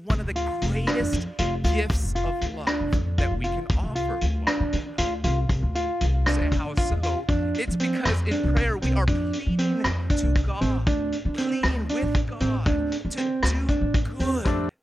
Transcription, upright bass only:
0.10 F1
0.24 D2
0.62 F1
1.00 F2
1.13 F2
1.39 F1
1.64 D2
1.90 D2
2.03 F1
2.41 D2
2.80 F1
2.93 F2
3.31 F1
3.70 D2
3.83 C2
4.22 D2
4.60 D3
4.73 D3
4.98 D2
5.24 C2
5.49 C2
5.63 D2
6.01 C2
6.40 D2
6.52 D3
6.90 E2
7.29 F2
7.68 F3
8.06 F2
8.44 C2
8.82 C2
9.08 F2
9.47 F3
9.85 F2
10.23 C2
10.61 A1
10.87 D2
11.25 D3
11.64 D2
12.02 A1
12.41 A1
12.66 D2
13.05 D3
13.43 D2
13.81 A1
14.19 E2
14.46 F2

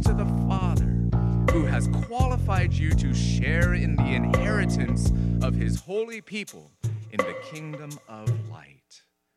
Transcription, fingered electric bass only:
0.05 A#1
0.61 A#1
1.13 A#1
2.20 F1
2.91 A#1
3.46 A#1
3.98 A#1
4.88 A#1

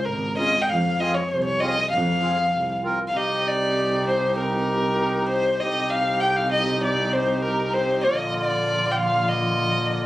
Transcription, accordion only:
0.37 C#4 F4 G#4
0.98 C4 F4 G#4
1.60 C4 F4 G#4
2.21 C4 F4 G#4
2.83 C4 F4 A#4
3.12 C4 D#4 G4
5.58 C4 D#4 G4
8.05 D3 A#3 F4

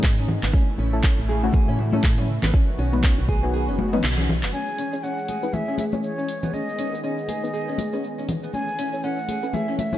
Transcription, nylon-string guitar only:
0.18 C#4
0.43 B3
0.54 C#4
0.79 C#4
1.04 C#4
1.29 G#4
1.54 G#4
1.68 C#4
1.93 C#4
2.18 C#4
2.43 B3
2.54 C#4
2.79 C#4
3.04 C#4
3.29 G#4
3.54 G#4
3.68 C#4
3.93 C#4
4.18 C#4
4.43 B3
4.53 C#4
4.78 C#4
5.03 C#4
5.29 G#4
5.54 G#4
5.68 C#4
5.93 C#4
6.18 C#4
6.43 B3
6.53 C#4
6.78 C#4
7.04 C#4
7.28 G#4
7.53 G#4
7.68 C#4
7.93 C#4
8.18 C#4
8.43 B3
8.54 C#4
8.79 C#4
9.04 C#4
9.29 G#4
9.54 G#4
9.68 C#4
9.93 C#4

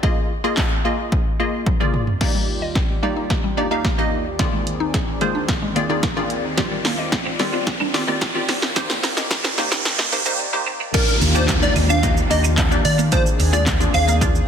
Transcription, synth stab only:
0.03 A#3 F4 G#4 D#5
0.44 A#3 F4 G#4 D#5
0.85 A#3 F4 G#4 D#5
1.40 A#3 F4 G#4 D#5
1.80 A#3 F4 G#4 D5
2.21 A#3 D#4 G4 D5
3.03 A#3 D#4 G4 D5
3.57 A#3 D#4 G4 D5
3.71 A#3 D#4 G4 F5
3.98 A#3 D#4 G4 D#5
4.39 D#3 A#3 F4 G#4 D5
5.21 D#3 A#3 F4 G#4 C5
5.76 D#3 A#3 F4 G#4 D5
5.89 D#3 A#3 F4 G#4 D5
6.16 D#3 A#3 F4 G#4 D5
6.57 D#3 C4 F4 G4 D5
7.39 D#3 C4 F4 G4 D5
7.94 D#3 C4 F4 G4 D5
8.08 D#3 C4 F4 G4 D5
8.35 D#3 C4 F4 G4 D5
8.76 D#3 A#3 D#4 G4 C5
9.57 D#3 A#3 D#4 G4 C5
10.12 D#3 A#3 D#4 G4 C5
10.26 D#3 A#3 D#4 G4 C5
10.53 D#3 A#3 D#4 G4 C5
10.94 A#3 D4 D#4 G4 D5
11.35 A#3 D4 D#4 G4 D5
11.62 A#3 D4 D#4 G4 D5
12.03 A#3 D4 D#4 G4 D#5
12.30 A#3 D4 D#4 G4 D5
12.71 A#3 D4 D#4 G4 D5
13.12 A#3 D4 F4 G#4 D5
13.53 A#3 D4 F4 G#4 D5
13.80 A#3 D4 F4 G#4 D5
14.21 A#3 D4 F4 G#4 D5

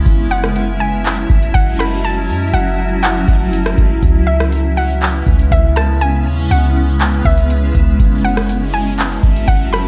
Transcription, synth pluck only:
0.31 F#5
0.80 G#5
1.54 F#5
1.79 B5
2.05 A5
2.54 F#5
3.03 F#5
4.27 E5
4.77 F#5
5.52 E5
5.76 A5
6.01 G#5
6.51 F#5
7.25 E5
8.25 F#5
8.74 G#5
9.48 F#5
9.73 B5

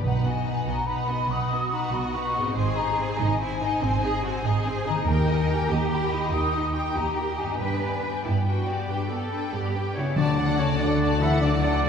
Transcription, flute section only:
0.04 F#5
0.25 G#5
0.68 A#5
0.87 B5
1.30 D#6
1.71 A#5
1.92 B5
2.13 C#6
2.57 C6
2.76 A#5
3.18 G#5
4.86 A#5
5.08 G5
5.30 G#5
5.72 A#5
5.93 B5
6.32 D#6
6.75 G5
6.95 A#5
7.37 G#5
7.58 G#5
8.25 G5
9.96 C#5
10.18 D5
10.58 C#5
10.81 D5
11.21 E5
11.41 D5
11.65 D5

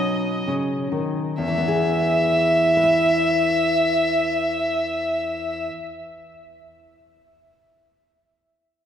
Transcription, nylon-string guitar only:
Already playing: B2 F#3 C#4 D#4
0.48 C#3
0.92 D#3
1.38 E2
1.48 E3
1.58 B3
1.68 G#4
2.77 B4
2.84 E5

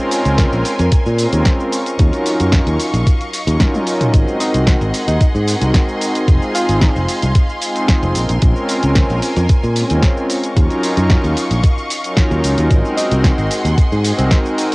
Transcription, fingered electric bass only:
0.26 C#2
0.53 A#1
0.79 F2
1.06 A#2
1.33 D#2
1.99 D#2
2.40 F#2
2.67 D#2
2.94 A#1
3.47 D#2
4.14 G#1
4.54 C2
4.81 G#1
5.08 D#2
5.21 muted fingered electric bass stroke
5.35 G#2
5.62 C2
6.28 F1
6.69 G#1
6.96 F1
7.23 C2
8.03 F1
8.16 A#1
8.30 A#1
8.42 A#1
8.83 C#2
9.10 A#1
9.37 F2
9.50 muted fingered electric bass stroke
9.64 A#2
9.91 D#2
10.57 D#2
10.97 F#2
11.24 D#2
11.51 A#1
12.31 D#2
12.44 C#2
12.58 D#2
12.71 G#1
13.12 C2
13.38 G#1
13.65 D#2
13.78 muted fingered electric bass stroke
13.92 G#2
14.19 C2

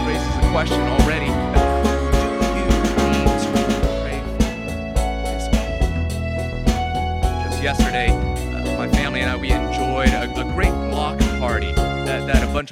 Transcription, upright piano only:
Already playing: B2 D4 F#4 B4 F#5
0.13 D4 F#4 B4 F#5
0.41 D4 F#4 B4 F#5
0.70 D4 F#4 B4 F#5
0.98 D4 F#4 B4 F#5
1.26 D4 F#4 B4 E5
1.55 C#3 C#4 F4 G#4 F5
1.83 C#4 F4 G#4 C#5
2.11 C#4 F4 G#4 F5
2.40 C#4 F4 G#4 F5
2.68 C#4 F4 G#4 F5
2.96 C#4 F4 G#4 F5
3.25 C#4 F4 G#4 G#5
3.53 C#4 F4 G#4 F5
3.82 A2 C#4 A4 B4 E5
4.10 C#4 A4 B4 F#5
4.38 C#4 A4 B4 E5
4.66 C#4 A4 B4 C#5
4.94 C#4 A4 B4 E5
5.23 C#4 A4 B4 E5
5.52 C#4 A4 B4 E5
5.79 E3 E4 F#4 B4 F#5
6.36 E4 F#4 B4 F#5
6.65 E4 F#4 B4 F#5
6.94 E4 F#4 B4 G#5
7.22 E4 F#4 B4 F#5
7.50 E4 F#4 B4 F#5
7.78 E4 F#4 B4 F#5
8.07 B2 D4 F#4 B4 F#5
8.64 D4 F#4 B4 C#5
8.91 D4 F#4 B4 F#5
9.20 D4 F#4 B4 F#5
9.50 D4 F#4 B4 E5
9.78 D4 F#4 B4 F#5
10.05 D4 F#4 B4 F#5
10.34 D4 F#4 B4 F#5
10.62 C#3 C#4 F4 G#4 F5
10.90 C#4 F4 G#4 F5
11.19 C#4 F4 G#4 F5
11.48 C#4 F4 G#4 F5
11.76 C#4 F4 G#4 F5
12.04 C#4 F4 G#4 F5
12.33 C#4 F4 G#4 F5

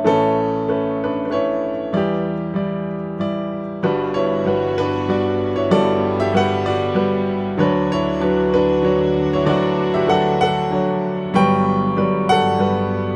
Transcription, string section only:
3.85 G2 D3 B3 F#4
5.74 G3
7.58 D2 D4 F#4
11.34 G2 B3

